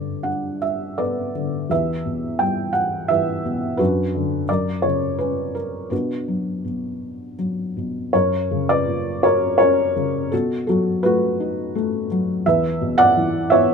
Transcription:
felt piano
Already playing: G2 D3 A4 B4 D5
0.23 D4 F#5
0.62 E5
0.98 B3 A4 B4 D5
1.35 D3
1.70 E2 G4 B4 E5
2.05 B2
2.39 G3 G5
2.73 F#5
3.08 E3 G4 B4 E5
3.45 B2
3.77 F#2 D4 F#4 B4
4.15 D3
4.49 F#2 A#4 D5
4.82 C#3 C#5
5.18 C#4 B4
5.55 A#4
5.90 B2 D4 F#4 B4
6.28 F#3
6.65 B2
7.39 F#3
7.77 B2
8.13 F#2 A#4 C#5
8.51 C#3
8.69 B4 D5
8.86 A#2
9.23 F#4 A#4 C#5
9.58 C#4 A#4 C#5
9.96 C#3
10.32 B2 F#4 A4
10.67 F#3 F#4 A4
11.03 A3 F#4 B4
11.40 D#4
11.75 A3
12.11 F#3
12.46 E2 B4 E5
12.81 B2
12.98 D5 F#5
13.17 E3
13.50 B3 C#5 E5

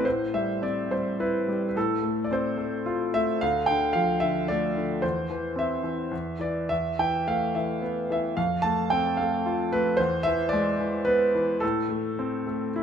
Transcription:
grand piano
0.05 A2 C5
0.34 G3 E5
0.62 C4 D5
0.91 G3 C5
1.20 E4 B4
1.48 G3
1.69 B4
1.76 A2 A4
2.03 A3
2.24 D5
2.31 C4 C5
2.58 A3
2.86 F4
3.14 A3 E5
3.41 D2 F5
3.66 G5
3.70 D3
3.93 F3 F5
4.20 D3 E5
4.48 A3 D5
4.77 D3
5.02 E2 C5
5.30 E3
5.56 C4 E5
5.83 E3
6.11 E2
6.39 E3 D5
6.69 E2 E5
6.99 E3 G5
7.27 A3 F5
7.55 E3 E5
7.82 B3
8.10 E3 E5
8.37 F2 F5
8.62 A3 A5
8.90 C4 G5
9.17 A3 F5
9.46 F4
9.72 A3 B4
9.97 E2 C5
10.23 E3 E5
10.49 G#3 D5
10.80 E3
11.05 B3 B4
11.35 E3
11.60 A2 A4
11.89 A3
12.19 C4
12.47 A3
12.76 E4

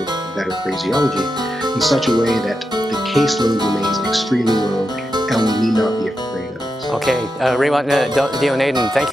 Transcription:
harpsichord
0.07 E3 E4 C5
0.50 F#3
0.72 E3
0.93 D3 E4 B4
1.16 C4 A4
1.36 B3 G4
1.61 C4 A4
1.81 D#3 D#4 B4
2.06 C4 A4
2.27 B3 G4
2.71 A3 F#4
2.93 G3 E4
3.14 A3 F#4
3.39 C4 A4
3.59 E3 B3 G4
3.83 G3 E4
4.04 A3 F#4
4.47 D3 B3 G4
4.89 C3
5.13 C4 A4
5.32 B2 G4
5.38 A4
5.46 B3 G4
5.75 A2
6.17 B2
6.60 C3
6.83 D3
7.04 E3 G4 E5
7.46 C3
7.90 D3 F#4 D5
8.12 E4 C5
8.33 E3 D4 B4
8.75 F#3 F#4 D#5
8.99 E4 C5

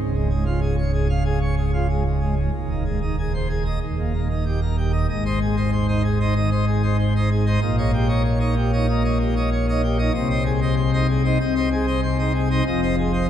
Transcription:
pipe organ
0.00 C#1 C#2
0.15 G#2
0.30 G#3
0.46 F4
0.61 G#4
0.78 C#5
0.94 G#4
1.10 F5
1.25 G#4
1.41 C#5
1.57 G#4
1.73 F4
1.89 G#3
2.05 G#2
2.20 G#3
2.37 G#2
2.54 D#1 D#2
2.70 D#3
2.85 G#3
3.02 D#4
3.19 G#4
3.34 C5
3.49 G#4
3.66 D#5
3.82 D#1 D#2
3.99 A#2
4.14 A#3
4.30 D#4
4.45 G4
4.62 A#4
4.77 G4
4.93 D#5
5.09 G#1 G#2 D#5
5.25 C5 D#5
5.41 G#4
5.57 C5 D#5
5.72 C5
5.88 D#4 C5 D#5
6.04 G#4
6.20 D#4 C5 D#5
6.36 D#3 D#5
6.51 C5 D#5
6.67 G#4
6.83 C5 D#5
6.99 C5
7.16 D#4 C5 D#5
7.31 G#4
7.46 D#4 C5 D#5
7.61 A#1 A#2 D#5
7.78 C#5 D#5
7.93 G4
8.09 C#5 D#5
8.25 C#5
8.40 D#4 C#5 D#5
8.57 G4
8.73 D#4 C#5 D#5
8.89 A#3 D#5
9.05 C#5 D#5
9.20 G4
9.36 C#5 D#5
9.52 C#5
9.68 D#4 C#5 D#5
9.83 G4
9.99 D#4 C#5 D#5
10.14 C2 C3 D#5
10.30 C5 D#5
10.45 G#4
10.62 C5 D#5
10.76 C5
10.94 D#4 C5 D#5
11.08 G#4
11.25 D#4 C5 D#5
11.40 C2 C3 D#5
11.56 C5 D#5
11.72 G#4
11.87 C5 D#5
12.03 C5
12.19 D#4 C5 D#5
12.35 G#4
12.51 D#4 C5 D#5
12.67 F1 F2 D#5
12.83 C5 D#5
12.99 G#4
13.13 C5 D#5

